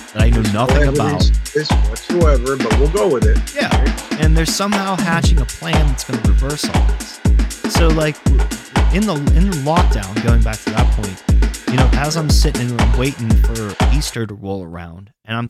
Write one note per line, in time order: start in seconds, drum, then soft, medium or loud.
0.08 closed hi-hat soft
0.08 shaker soft
0.19 kick loud
0.19 closed hi-hat medium
0.19 ride medium
0.19 shaker soft
0.33 clap soft
0.33 closed hi-hat soft
0.33 shaker soft
0.44 snare soft
0.44 snare medium
0.44 open hi-hat loud
0.44 ride medium
0.44 shaker medium
0.58 closed hi-hat soft
0.58 shaker soft
0.70 kick loud
0.70 snare loud
0.70 clap loud
0.70 closed hi-hat medium
0.70 ride medium
0.70 shaker soft
0.83 snare soft
0.83 closed hi-hat soft
0.83 shaker soft
0.95 open hi-hat loud
0.95 ride medium
0.95 shaker medium
1.09 closed hi-hat soft
1.09 shaker soft
1.20 kick loud
1.20 closed hi-hat medium
1.20 ride medium
1.20 shaker soft
1.34 closed hi-hat soft
1.34 shaker soft
1.45 open hi-hat loud
1.45 ride medium
1.45 shaker medium
1.59 snare medium
1.59 closed hi-hat soft
1.59 shaker soft
1.70 kick loud
1.70 snare loud
1.70 clap loud
1.70 closed hi-hat loud
1.70 ride medium
1.70 shaker soft
1.84 closed hi-hat soft
1.84 shaker soft
1.96 open hi-hat loud
1.96 ride medium
1.96 shaker medium
2.10 snare medium
2.10 closed hi-hat soft
2.10 shaker soft
2.21 kick loud
2.21 closed hi-hat medium
2.21 ride medium
2.21 shaker soft
2.35 closed hi-hat soft
2.35 shaker soft
2.46 open hi-hat loud
2.46 ride medium
2.46 shaker medium
2.60 snare soft
2.60 snare medium
2.60 closed hi-hat soft
2.60 shaker soft
2.72 kick loud
2.72 snare loud
2.72 clap loud
2.72 closed hi-hat loud
2.72 ride loud
2.72 shaker soft
2.85 closed hi-hat soft
2.85 shaker soft
2.97 snare soft
2.97 open hi-hat loud
2.97 ride medium
2.97 shaker medium
3.10 closed hi-hat soft
3.10 shaker soft
3.22 kick loud
3.22 closed hi-hat loud
3.22 ride medium
3.22 shaker soft
3.36 snare medium
3.36 closed hi-hat soft
3.36 shaker soft
3.47 open hi-hat loud
3.47 ride medium
3.47 shaker medium
3.61 snare medium
3.61 closed hi-hat soft
3.61 shaker soft
3.72 kick loud
3.72 clap loud
3.72 closed hi-hat loud
3.72 ride medium
3.72 shaker soft
3.86 snare medium
3.86 snare soft
3.86 closed hi-hat soft
3.86 shaker soft
3.97 snare loud
3.97 open hi-hat loud
3.97 ride medium
3.97 shaker medium
4.11 snare medium
4.11 closed hi-hat soft
4.11 shaker soft
4.22 kick loud
4.22 closed hi-hat loud
4.22 ride loud
4.22 shaker soft
4.37 clap soft
4.37 closed hi-hat soft
4.37 shaker soft
4.48 snare medium
4.48 snare soft
4.48 open hi-hat loud
4.48 ride medium
4.48 shaker medium
4.62 closed hi-hat soft
4.62 shaker soft
4.73 snare loud
4.73 clap loud
4.73 closed hi-hat loud
4.73 ride medium
4.73 shaker soft
4.87 snare soft
4.87 closed hi-hat soft
4.87 shaker soft
4.98 snare loud
4.98 open hi-hat loud
4.98 high tom medium
4.98 ride medium
4.98 shaker medium
5.12 closed hi-hat soft
5.12 mid tom medium
5.12 shaker soft
5.24 kick loud
5.24 closed hi-hat loud
5.24 ride medium
5.24 shaker soft
5.37 cross-stick medium
5.37 closed hi-hat soft
5.37 shaker soft
5.49 open hi-hat loud
5.49 ride medium
5.49 shaker medium
5.63 snare medium
5.63 closed hi-hat soft
5.63 shaker soft
5.74 kick loud
5.74 cross-stick medium
5.74 snare loud
5.74 clap loud
5.74 closed hi-hat medium
5.74 ride medium
5.74 shaker soft
5.88 closed hi-hat soft
5.88 shaker soft
5.99 open hi-hat loud
5.99 ride medium
5.99 shaker medium
6.13 cross-stick medium
6.13 snare medium
6.13 closed hi-hat soft
6.13 shaker soft
6.24 kick loud
6.24 closed hi-hat loud
6.24 ride medium
6.24 shaker soft
6.38 closed hi-hat soft
6.38 shaker soft
6.50 cross-stick medium
6.50 open hi-hat loud
6.50 ride medium
6.50 shaker medium
6.63 snare soft
6.63 snare medium
6.63 closed hi-hat soft
6.63 shaker soft
6.74 kick loud
6.74 snare loud
6.74 clap loud
6.74 closed hi-hat loud
6.74 ride medium
6.74 shaker soft
6.89 cross-stick medium
6.89 closed hi-hat soft
6.89 shaker soft
7.00 snare soft
7.00 open hi-hat loud
7.00 ride medium
7.00 shaker medium
7.14 closed hi-hat soft
7.14 shaker soft
7.25 kick loud
7.25 cross-stick medium
7.25 closed hi-hat medium
7.25 ride medium
7.25 shaker soft
7.39 snare medium
7.39 closed hi-hat soft
7.39 shaker soft
7.50 open hi-hat loud
7.50 ride medium
7.50 shaker medium
7.64 cross-stick medium
7.64 snare medium
7.64 closed hi-hat soft
7.64 shaker soft
7.75 kick loud
7.75 snare loud
7.75 clap loud
7.75 closed hi-hat medium
7.75 ride medium
7.75 shaker soft
7.90 snare medium
7.90 closed hi-hat soft
7.90 shaker soft
8.01 cross-stick medium
8.01 open hi-hat loud
8.01 ride medium
8.01 shaker medium
8.15 closed hi-hat soft
8.15 shaker soft
8.26 kick loud
8.26 closed hi-hat loud
8.26 ride medium
8.26 shaker soft
8.40 cross-stick medium
8.40 clap soft
8.40 closed hi-hat soft
8.40 shaker soft
8.51 snare medium
8.51 snare soft
8.51 open hi-hat loud
8.51 ride medium
8.51 shaker medium
8.65 closed hi-hat soft
8.65 shaker soft
8.77 kick loud
8.77 cross-stick medium
8.77 snare loud
8.77 clap loud
8.77 closed hi-hat loud
8.77 ride medium
8.77 shaker soft
8.90 snare soft
8.90 closed hi-hat soft
8.90 shaker soft
9.02 open hi-hat loud
9.02 ride medium
9.02 shaker medium
9.16 cross-stick medium
9.16 closed hi-hat soft
9.16 shaker soft
9.27 kick loud
9.27 closed hi-hat medium
9.27 ride medium
9.27 shaker soft
9.41 closed hi-hat soft
9.41 shaker soft
9.52 cross-stick medium
9.52 open hi-hat loud
9.52 ride medium
9.52 shaker medium
9.66 snare medium
9.66 closed hi-hat soft
9.66 shaker soft
9.77 kick loud
9.77 snare loud
9.77 clap loud
9.77 closed hi-hat medium
9.77 ride medium
9.77 shaker soft
9.91 cross-stick medium
9.91 closed hi-hat soft
9.91 shaker soft
10.02 open hi-hat loud
10.02 ride medium
10.02 shaker medium
10.16 snare medium
10.16 closed hi-hat soft
10.16 shaker soft
10.28 kick loud
10.28 cross-stick medium
10.28 closed hi-hat medium
10.28 ride medium
10.28 shaker soft
10.42 closed hi-hat soft
10.42 shaker soft
10.53 open hi-hat loud
10.53 ride medium
10.53 shaker medium
10.67 cross-stick medium
10.67 snare medium
10.67 snare soft
10.67 closed hi-hat soft
10.67 shaker soft
10.78 kick loud
10.78 snare loud
10.78 clap loud
10.78 closed hi-hat medium
10.78 ride medium
10.78 shaker soft
10.92 closed hi-hat soft
10.92 shaker soft
11.03 cross-stick medium
11.03 snare soft
11.03 open hi-hat loud
11.03 ride medium
11.03 shaker medium
11.17 closed hi-hat soft
11.17 shaker soft
11.28 kick loud
11.28 closed hi-hat medium
11.28 ride medium
11.28 shaker soft
11.42 cross-stick medium
11.42 snare medium
11.42 closed hi-hat soft
11.42 shaker soft
11.54 open hi-hat loud
11.54 ride medium
11.54 shaker medium
11.68 snare medium
11.68 closed hi-hat soft
11.68 shaker soft
11.79 kick loud
11.79 cross-stick medium
11.79 snare loud
11.79 clap loud
11.79 closed hi-hat medium
11.79 ride medium
11.79 shaker soft
11.93 snare medium
11.93 closed hi-hat soft
11.93 shaker soft
12.04 open hi-hat loud
12.04 ride medium
12.04 shaker medium
12.18 cross-stick medium
12.18 closed hi-hat soft
12.18 shaker soft
12.29 kick loud
12.29 closed hi-hat medium
12.29 ride medium
12.29 shaker soft
12.43 clap soft
12.43 closed hi-hat soft
12.43 shaker soft
12.54 cross-stick medium
12.54 snare medium
12.54 snare soft
12.54 open hi-hat loud
12.54 ride medium
12.54 shaker medium
12.68 closed hi-hat soft
12.68 shaker soft
12.80 kick loud
12.80 snare loud
12.80 clap loud
12.80 closed hi-hat medium
12.80 ride medium
12.80 shaker soft
12.94 cross-stick medium
12.94 snare medium
12.94 closed hi-hat soft
12.94 shaker soft
13.05 open hi-hat loud
13.05 ride medium
13.05 shaker medium
13.19 closed hi-hat soft
13.19 shaker soft
13.30 kick loud
13.30 closed hi-hat medium
13.30 ride medium
13.30 shaker soft
13.44 cross-stick medium
13.44 closed hi-hat soft
13.44 shaker soft
13.55 open hi-hat loud
13.55 ride medium
13.55 shaker medium
13.69 snare medium
13.69 closed hi-hat soft
13.69 shaker soft
13.80 kick loud
13.80 cross-stick medium
13.80 snare loud
13.80 clap loud
13.80 closed hi-hat medium
13.80 ride medium
13.80 shaker soft
13.95 closed hi-hat soft
13.95 shaker soft
14.06 open hi-hat loud
14.06 ride medium
14.06 shaker medium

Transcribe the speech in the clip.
that I know There's nothing no about This whatsoever, but we'll go with it. Yeah. Right? and they're somehow hatching a plan that's going to reverse all this. So like in the in the lockdown, going back to that point, you know, as I'm sitting and I'm waiting for Easter to roll around, and I'm